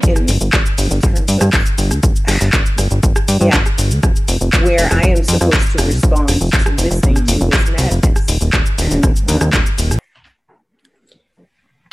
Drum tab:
HH |--o---o---o---o-|--o---o---o---o-|--o---o---o---o-|--o---o---o---o-|
SH |xxxxxxxxxxxxxxxx|xxxxxxxxxxxxxxxx|xxxxxxxxxxxxxxxx|xxxxxxxxxxxxxxxx|
CP |----x-------x---|----x-------x---|----x-------x---|----x-------x---|
SD |-r--r---r--r---r|--r---r--r---r--|r---r--r---r--r-|--r--r---r--r---|
BD |o---o---o---o---|o---o---o---o---|o---o---o---o---|o---o---o---o---|

HH |--o---o---o---o-|
SH |xxxxxxxxxxxxxxxx|
CP |----x-------x---|
SD |-r--r---r--r---r|
BD |o---o---o---o---|